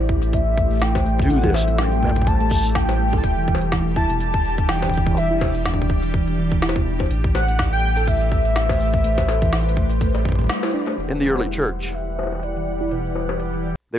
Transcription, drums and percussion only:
0.09 kick loud
0.23 closed hi-hat medium
0.33 kick loud
0.33 closed hi-hat medium
0.58 kick loud
0.58 cabasa medium
0.71 closed hi-hat soft
0.73 closed hi-hat soft
0.75 closed hi-hat soft
0.77 closed hi-hat soft
0.80 snare loud
0.80 closed hi-hat soft
0.82 closed hi-hat medium
0.95 kick loud
0.95 high bongo medium
1.06 cabasa medium
1.19 kick loud
1.30 closed hi-hat medium
1.44 kick loud
1.54 high bongo medium
1.68 closed hi-hat medium
1.78 snare loud
1.78 closed hi-hat medium
1.92 closed hi-hat soft
2.03 kick soft
2.09 kick medium
2.16 kick medium
2.16 closed hi-hat medium
2.22 kick medium
2.27 kick loud
2.27 closed hi-hat medium
2.40 closed hi-hat soft
2.51 kick loud
2.75 kick loud
2.75 snare loud
2.75 closed hi-hat medium
2.89 high bongo medium
3.13 kick loud
3.13 high bongo soft
3.24 kick loud
3.24 closed hi-hat medium
3.48 kick loud
3.55 high bongo medium
3.61 closed hi-hat soft
3.72 kick loud
3.72 snare loud
3.72 closed hi-hat medium
3.96 kick loud
4.10 closed hi-hat soft
4.20 closed hi-hat medium
4.34 kick loud
4.34 closed hi-hat soft
4.45 cabasa medium
4.58 kick loud
4.58 closed hi-hat soft
4.69 snare loud
4.69 closed hi-hat medium
4.82 kick soft
4.82 high bongo medium
4.89 kick medium
4.89 cabasa medium
4.97 kick medium
5.07 kick loud
5.17 closed hi-hat medium
5.41 kick loud
5.41 high bongo medium
5.55 closed hi-hat soft
5.66 kick medium
5.66 snare loud
5.66 closed hi-hat medium
5.74 kick medium
5.82 kick medium
5.90 kick loud
6.03 closed hi-hat soft
6.14 kick loud
6.28 closed hi-hat soft
6.52 kick loud
6.52 closed hi-hat soft
6.62 snare loud
6.62 closed hi-hat medium
6.69 high bongo medium
6.76 kick loud
7.00 kick loud
7.00 high bongo medium
7.11 closed hi-hat medium
7.24 kick loud
7.35 high bongo medium
7.48 closed hi-hat medium
7.59 kick loud
7.59 snare loud
7.59 closed hi-hat medium
7.97 closed hi-hat soft
8.07 kick loud
8.07 closed hi-hat medium
8.21 closed hi-hat soft
8.32 kick loud
8.32 cabasa medium
8.45 closed hi-hat soft
8.56 snare loud
8.56 closed hi-hat medium
8.69 kick loud
8.69 high bongo medium
8.80 cabasa medium
8.94 kick loud
9.04 closed hi-hat medium
9.18 kick loud
9.18 closed hi-hat soft
9.18 high bongo medium
9.28 high bongo medium
9.28 cabasa medium
9.42 kick loud
9.42 closed hi-hat medium
9.53 snare loud
9.53 closed hi-hat soft
9.61 closed hi-hat soft
9.69 closed hi-hat medium
9.77 kick loud
9.90 closed hi-hat medium
10.01 kick loud
10.01 closed hi-hat medium
10.15 closed hi-hat soft
10.15 high bongo soft
10.25 kick medium
10.29 kick medium
10.32 kick medium
10.35 kick medium
10.39 kick soft
10.39 closed hi-hat soft
10.41 kick soft
10.44 kick soft
10.47 kick soft
10.47 snare loud
10.47 closed hi-hat medium
10.63 closed hi-hat soft
10.63 high bongo medium
10.65 closed hi-hat soft
10.67 closed hi-hat soft
10.69 closed hi-hat soft
10.72 closed hi-hat soft
10.87 high bongo medium
10.98 closed hi-hat medium
11.36 closed hi-hat soft
11.36 high bongo medium
11.38 closed hi-hat soft
11.43 closed hi-hat soft
11.46 closed hi-hat medium
11.51 closed hi-hat soft
11.54 closed hi-hat soft
11.60 closed hi-hat soft
11.84 closed hi-hat soft
11.95 closed hi-hat medium
12.19 high bongo soft
12.19 cabasa medium
12.23 high bongo soft
12.27 high bongo soft
12.32 high bongo soft
12.35 high bongo soft
12.39 closed hi-hat medium
12.39 high bongo soft
12.56 closed hi-hat soft
12.67 cabasa medium
12.91 closed hi-hat medium
13.16 high bongo soft
13.29 closed hi-hat soft
13.29 high bongo medium
13.40 closed hi-hat medium
13.53 closed hi-hat soft

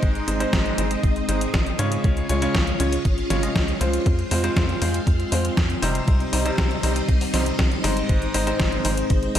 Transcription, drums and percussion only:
0.03 kick loud
0.03 closed hi-hat medium
0.15 closed hi-hat soft
0.28 closed hi-hat medium
0.40 closed hi-hat medium
0.53 kick loud
0.53 snare loud
0.53 closed hi-hat medium
0.66 closed hi-hat soft
0.78 closed hi-hat medium
0.91 closed hi-hat soft
1.03 kick loud
1.03 closed hi-hat medium
1.16 closed hi-hat soft
1.29 closed hi-hat medium
1.41 closed hi-hat medium
1.54 kick loud
1.54 snare loud
1.54 closed hi-hat soft
1.66 closed hi-hat soft
1.79 closed hi-hat medium
1.92 closed hi-hat medium
2.04 kick loud
2.04 closed hi-hat soft
2.17 closed hi-hat soft
2.29 closed hi-hat medium
2.42 closed hi-hat soft
2.55 kick loud
2.55 snare loud
2.55 closed hi-hat medium
2.67 closed hi-hat soft
2.80 closed hi-hat medium
2.93 closed hi-hat soft
3.05 kick loud
3.05 closed hi-hat medium
3.18 closed hi-hat soft
3.30 snare medium
3.30 closed hi-hat medium
3.43 closed hi-hat medium
3.56 kick loud
3.56 snare loud
3.56 closed hi-hat soft
3.68 closed hi-hat soft
3.81 closed hi-hat medium
3.93 closed hi-hat soft
4.06 kick loud
4.06 closed hi-hat soft
4.19 closed hi-hat soft
4.31 open hi-hat loud
4.44 closed hi-hat soft
4.56 kick loud
4.56 snare loud
4.56 closed hi-hat soft
4.69 closed hi-hat soft
4.82 open hi-hat loud
4.94 closed hi-hat soft
5.07 kick loud
5.07 closed hi-hat soft
5.20 closed hi-hat soft
5.32 open hi-hat loud
5.45 closed hi-hat medium
5.57 kick loud
5.57 snare loud
5.57 closed hi-hat soft
5.70 closed hi-hat soft
5.83 open hi-hat loud
5.95 closed hi-hat soft
6.08 kick loud
6.08 closed hi-hat medium
6.20 closed hi-hat soft
6.33 open hi-hat loud
6.46 closed hi-hat medium
6.58 kick loud
6.58 snare loud
6.58 closed hi-hat medium
6.71 closed hi-hat soft
6.83 open hi-hat loud
6.96 closed hi-hat medium
7.09 kick loud
7.09 closed hi-hat medium
7.21 open hi-hat medium
7.34 snare medium
7.34 open hi-hat loud
7.46 closed hi-hat medium
7.59 kick loud
7.59 snare loud
7.59 closed hi-hat soft
7.72 closed hi-hat soft
7.84 open hi-hat loud
7.97 closed hi-hat medium
8.09 kick loud
8.09 closed hi-hat medium
8.22 closed hi-hat soft
8.34 open hi-hat loud
8.47 closed hi-hat medium
8.60 kick loud
8.60 snare loud
8.60 closed hi-hat medium
8.72 closed hi-hat soft
8.85 open hi-hat loud
8.97 closed hi-hat medium
9.10 kick loud
9.10 closed hi-hat medium
9.23 closed hi-hat soft
9.35 open hi-hat loud

